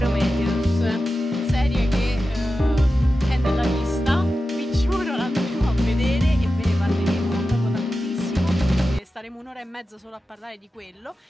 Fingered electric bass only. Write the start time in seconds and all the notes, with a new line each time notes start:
Already playing: C2
0.65 F2
1.50 C2
1.75 G1
2.78 C2
3.22 C2
4.07 F2
5.61 A#1
6.04 C2
6.21 F2
6.65 F2
7.51 A#2
8.36 F2
8.60 C2